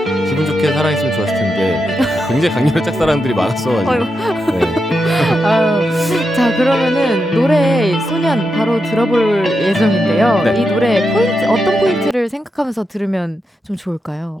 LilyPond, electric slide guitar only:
\new Staff \with { instrumentName = "Electric slide guitar" } { \time 4/4 \key e \dorian \tempo 4 = 99 bes'8 bes'8 d''4 e''4 d''8 r8 | r2. r8 a'8 | b'2 cis''4 b'8. r16 | r2. r8 cis''8 |
d''2 e''4 d''8 a'8 | }